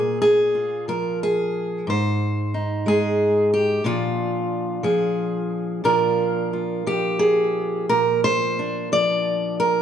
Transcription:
Already playing: A#2 G#4
0.22 G#4
0.55 F4
0.88 F3 A#4
1.23 G#4
1.87 G#2 C5
2.54 D#4
2.86 G#3 G#4
3.54 G4
3.84 A#2 F3 D4 F4
4.83 F3 G#4
5.84 A#2 F3 D4 F4 A#4
6.53 F4
6.86 F3 G4
7.19 G#4
7.89 A#2 A#4
8.24 C5
8.59 D4
8.92 F3 D5
9.60 A#4

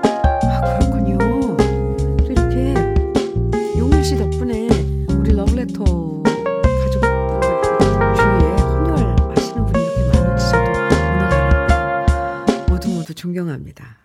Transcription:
Already playing: A#3 C#4 F4 G#4
0.03 D#5 G#5, snare, closed hi-hat, high conga
0.24 C#5 G5, kick
0.41 B1, closed hi-hat, high conga
0.62 C5 F5, snare
0.80 A#1 G#3 C4 C#4, kick, closed hi-hat, muted conga
1.20 A#4, closed hi-hat
1.42 muted fingered electric bass stroke, closed hi-hat
1.59 C2 G#4, snare, closed hi-hat, high conga
1.98 C#2, closed hi-hat
2.19 kick
2.36 A#1 F4, kick, closed hi-hat, muted conga
2.75 G#1 G4, closed hi-hat, low conga
2.96 kick
3.15 muted fingered electric bass stroke, snare, closed hi-hat, high conga
3.36 A#1
3.52 G#4, open hi-hat, high conga
3.75 E2
3.92 D#2 G4, kick, closed hi-hat, muted conga
4.15 snare
4.32 closed hi-hat
4.53 muted fingered electric bass stroke, closed hi-hat
4.69 C#2, snare, closed hi-hat, high conga
5.08 C#2 F3 G3 C#4, closed hi-hat
5.30 kick
5.46 kick, closed hi-hat, muted conga
5.69 closed hi-hat
5.86 kick, closed hi-hat
6.25 A#4, snare, closed hi-hat, high conga
6.46 C#5
6.63 C2 C5, kick, open hi-hat, high conga
7.02 C4 E4 G4 A#4, closed hi-hat, muted conga
7.42 C5, closed hi-hat
7.63 G#4, muted fingered electric bass stroke, closed hi-hat
7.80 G1 E3 G3 A#3 G4, snare, closed hi-hat, high conga
8.01 A#4
8.19 A#1 A#4, closed hi-hat
8.40 kick
8.57 C2, kick, closed hi-hat, muted conga
8.96 A#1, closed hi-hat, low conga
9.18 kick
9.36 muted fingered electric bass stroke, snare, closed hi-hat, high conga
9.58 G#1
9.74 C#5, open hi-hat, high conga
9.96 B1
10.13 A#1 C#3 G#3 A#3 C#4 F4 C5, kick, closed hi-hat, muted conga
10.36 snare
10.53 A#4, closed hi-hat, muted conga
10.74 muted fingered electric bass stroke, closed hi-hat
10.90 D#2, snare, closed hi-hat, high conga
11.31 C#2 C#5, closed hi-hat
11.51 kick
11.68 F5, kick, closed hi-hat, muted conga
12.08 kick, closed hi-hat
12.47 snare, closed hi-hat, high conga
12.68 kick
12.85 open hi-hat, high conga

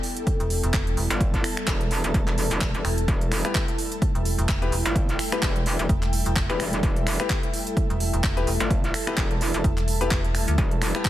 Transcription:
Already playing: G3 B3 E4 A4 D5
0.02 A5, open hi-hat
0.17 closed hi-hat
0.27 kick, closed hi-hat
0.40 E1, closed hi-hat
0.50 open hi-hat
0.63 E1, closed hi-hat
0.74 E1, kick, clap, closed hi-hat
0.87 closed hi-hat
0.97 E1, open hi-hat
1.10 G1, closed hi-hat
1.21 kick, closed hi-hat
1.34 kick, closed hi-hat
1.44 finger snap, open hi-hat
1.57 finger snap
1.67 E1, kick, clap, closed hi-hat
1.81 closed hi-hat
1.91 open hi-hat
2.04 E1, closed hi-hat
2.14 E1, kick, closed hi-hat
2.28 clap, closed hi-hat
2.38 open hi-hat
2.51 E1, closed hi-hat
2.61 kick, clap, closed hi-hat
2.74 E1, closed hi-hat
2.85 E1, finger snap, open hi-hat
2.98 closed hi-hat
3.08 E1 A3 E4, kick, closed hi-hat
3.21 closed hi-hat
3.32 finger snap, open hi-hat
3.45 B3 E4 G4 B4, finger snap, closed hi-hat
3.55 kick, clap, closed hi-hat
3.68 closed hi-hat
3.74 E5 G5
3.78 open hi-hat
3.92 closed hi-hat
4.02 kick, closed hi-hat
4.15 E1, closed hi-hat
4.25 open hi-hat
4.38 E1, closed hi-hat
4.49 E1, kick, clap, closed hi-hat
4.62 B3 E4 G4 B4, closed hi-hat
4.72 E1, open hi-hat
4.86 G1, closed hi-hat
4.96 kick, closed hi-hat
5.09 closed hi-hat
5.19 finger snap, open hi-hat
5.32 B3 E4 G4 B4, finger snap, closed hi-hat
5.42 E1, kick, clap, closed hi-hat
5.56 closed hi-hat
5.66 open hi-hat
5.79 E1, closed hi-hat
5.89 E1, kick, closed hi-hat
6.03 clap, closed hi-hat
6.13 open hi-hat
6.26 E1, closed hi-hat
6.36 kick, clap, closed hi-hat
6.49 E1 B3 E4 G4 B4, closed hi-hat
6.60 finger snap, open hi-hat
6.73 closed hi-hat
6.83 E1 A4, kick, closed hi-hat
6.96 closed hi-hat
7.07 finger snap, open hi-hat
7.20 B3 E4 G4 B4, finger snap, closed hi-hat
7.30 kick, clap, closed hi-hat
7.43 closed hi-hat
7.52 A5, open hi-hat
7.67 closed hi-hat
7.77 kick, closed hi-hat
7.90 E1, closed hi-hat
8.00 open hi-hat
8.13 E1, closed hi-hat
8.24 E1, kick, clap, closed hi-hat
8.37 B3 E4 G4 B4, closed hi-hat
8.47 E1, open hi-hat
8.60 G1, closed hi-hat
8.71 kick, closed hi-hat
8.84 closed hi-hat
8.94 finger snap, open hi-hat
9.07 B3 E4 G4 B4, finger snap
9.17 E1, kick, clap, closed hi-hat
9.31 closed hi-hat
9.41 open hi-hat
9.54 E1, closed hi-hat
9.64 E1, kick, closed hi-hat
9.78 clap, closed hi-hat
9.88 open hi-hat
10.01 B3 E4 G4 B4, closed hi-hat
10.11 E1, kick, clap, closed hi-hat
10.24 closed hi-hat
10.35 finger snap, open hi-hat
10.48 D2, closed hi-hat
10.58 E1 E4, kick, closed hi-hat
10.71 closed hi-hat
10.82 finger snap, open hi-hat
10.95 B3 E4 G4 B4, finger snap, closed hi-hat
11.05 kick, clap, closed hi-hat

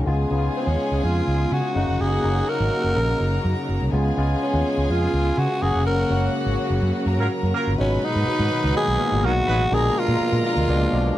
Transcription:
0.06 C#2 C#3 G#3 B3 F4 G#4 G#5
0.30 C#2 C#3 G#3 B3 D#4
0.38 F4
0.57 C#4
0.67 D#2
0.92 C#2
1.04 F2 F4
1.27 C#2
1.52 C#3 F#4
1.75 F#1 C#3 F#3 A3 A#3 D#4 F#4 F#5
1.81 A#3
1.88 F1
2.00 F#1 G#4
2.23 F#1 C#3 F#3 A#3 D#4
2.49 A#4
2.60 G#1
2.84 F#1
2.96 A#1 A#4 A#5
3.20 F#1
3.45 F#2
3.69 F#1
3.81 C2
3.92 C#2 C#3 G#3 B3 F4 G#4 G#5
4.17 C#2 C#3 G#3 B3 F4
4.43 C#4
4.54 D#2
4.77 C#2
4.89 F2 F4
5.13 C#2
5.38 C#3 F#4
5.61 F#1 C#3 F#3 A#3 C#4 F#4 G#4 F#5
5.75 F1
5.86 F#1 A#4
6.10 F#1 C#3 F#3 G#3 F#4
6.17 A#3
6.46 G#1
6.70 F#1
6.82 F#2
7.06 F#2 A#4 A#5
7.19 G#2 F#3 F4 A#4
7.43 F#2
7.55 F#3 F4 A#4
7.67 G1
7.77 G#1 A#2 B2 D#3 F#3 G#3 C#4 D#4 F#4 B4 B5
8.05 D#4
8.16 G#2
8.28 muted fingered electric bass stroke
8.40 G#2
8.64 C#2
8.75 B2 F#3 G#3 A#3 D#4 G#4
8.88 B1
8.98 A#2 B2 F#3 G#3 F5
9.12 G#1
9.24 B1 F#3 D#4 F#4 A#4
9.48 A1 F#3 D#4 B4
9.70 A#1 B2 D3 F3 G#3 A#3 D4 F4 G#4 A#4 A#5
9.99 F4
10.08 A#2
10.21 muted fingered electric bass stroke
10.32 A#2
10.46 F4
10.56 D2
10.68 C#2 B2 F3 G#3 A#3 D4
10.91 B1 B2 F3 G#3 A#3 D4

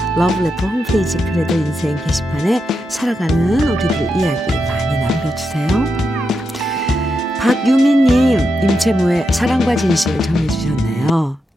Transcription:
Already playing: A1 B3 C4 E4 G4 A4 G5 A5
0.29 snare, closed hi-hat
0.45 closed hi-hat
0.59 kick, closed hi-hat
0.88 F1 A3 C4 E4 G4 C5 E5 A5, kick, closed hi-hat
1.06 closed hi-hat
1.19 F2, kick, closed hi-hat
1.49 snare, closed hi-hat
1.65 closed hi-hat
1.79 closed hi-hat
1.96 snare
2.09 F1, kick, closed hi-hat
2.39 closed hi-hat
2.55 closed hi-hat
2.69 snare, closed hi-hat
2.99 closed hi-hat
3.29 E1 G#3 B3 D4 G4 D5 G5, kick, closed hi-hat
3.59 E1 D5, kick, closed hi-hat
3.79 D5
3.89 E5, snare, closed hi-hat
4.09 G#5
4.19 D5, closed hi-hat
4.36 muted fingered electric bass stroke, snare, closed hi-hat
4.49 E1 E5, kick, closed hi-hat
4.66 closed hi-hat
4.79 closed hi-hat
5.09 snare, closed hi-hat
5.26 closed hi-hat
5.39 closed hi-hat
5.69 A1 B3 C4 E4 G4 A4 B4, kick, closed hi-hat
5.86 closed hi-hat
5.99 A2, kick, closed hi-hat
6.29 snare, closed hi-hat
6.46 closed hi-hat
6.59 A5, closed hi-hat
6.76 snare
6.88 D2 F3 A3 C4 E4 F4 E5, kick, closed hi-hat
7.19 closed hi-hat
7.35 closed hi-hat
7.48 G5, snare, closed hi-hat
7.68 E5
7.78 closed hi-hat
8.08 E2 G#3 B3 D4 G4 D5 E5 G5, kick, closed hi-hat
8.39 E2, kick, closed hi-hat
8.68 snare, closed hi-hat
8.99 closed hi-hat
9.15 muted fingered electric bass stroke, closed hi-hat
9.29 E2, kick, snare
9.46 snare
9.59 snare
9.76 snare
9.90 snare
10.05 E2, snare
10.19 D2, snare
10.35 B1, snare
10.48 A1 G3 A3 C4 E4 A4 G5 B5, kick, closed hi-hat
10.65 closed hi-hat
10.78 A2, kick, closed hi-hat

